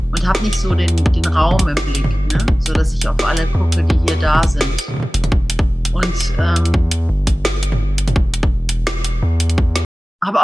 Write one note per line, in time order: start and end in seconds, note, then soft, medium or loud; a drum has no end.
0.00 0.69 E1 loud
0.17 closed hi-hat medium
0.35 snare loud
0.53 closed hi-hat medium
0.70 1.40 E2 medium
0.88 closed hi-hat medium
0.98 closed hi-hat soft
1.06 kick loud
1.24 closed hi-hat medium
1.41 2.46 G1 loud
1.51 mid tom medium
1.59 kick medium
1.59 closed hi-hat medium
1.77 snare loud
1.95 closed hi-hat medium
2.04 mid tom medium
2.30 closed hi-hat medium
2.35 mid tom medium
2.40 closed hi-hat soft
2.48 3.53 E1 loud
2.48 kick loud
2.66 closed hi-hat medium
2.75 kick loud
3.01 closed hi-hat medium
3.19 snare loud
3.37 closed hi-hat medium
3.55 4.24 E2 loud
3.72 closed hi-hat medium
3.90 kick loud
4.08 snare medium
4.08 closed hi-hat medium
4.25 4.77 E1 loud
4.35 mid tom medium
4.43 kick medium
4.43 closed hi-hat medium
4.61 snare loud
4.79 closed hi-hat medium
4.88 mid tom soft
4.91 mid tom soft
4.94 mid tom soft
4.97 mid tom soft
5.00 mid tom soft
5.03 mid tom soft
5.14 5.30 E1 loud
5.14 closed hi-hat medium
5.24 closed hi-hat soft
5.24 mid tom medium
5.32 6.37 E1 loud
5.32 kick loud
5.50 closed hi-hat medium
5.59 kick loud
5.85 closed hi-hat medium
6.03 snare loud
6.21 closed hi-hat medium
6.39 7.08 E2 loud
6.56 closed hi-hat medium
6.65 closed hi-hat soft
6.74 kick loud
6.91 closed hi-hat medium
7.09 8.14 G1 loud
7.27 kick medium
7.27 closed hi-hat medium
7.45 snare loud
7.63 closed hi-hat medium
7.72 mid tom medium
7.98 closed hi-hat medium
8.08 closed hi-hat soft
8.08 mid tom medium
8.16 9.21 E1 loud
8.16 kick loud
8.34 closed hi-hat medium
8.43 kick loud
8.69 closed hi-hat medium
8.87 snare loud
9.04 closed hi-hat medium
9.22 9.85 E2 medium
9.40 closed hi-hat medium
9.50 closed hi-hat soft
9.58 kick loud
9.76 snare medium
9.76 closed hi-hat medium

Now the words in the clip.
und habe nicht so den, den Raum im Blick, ne? so dass ich auf alle gucke, die hier da sind. Und ähm, habe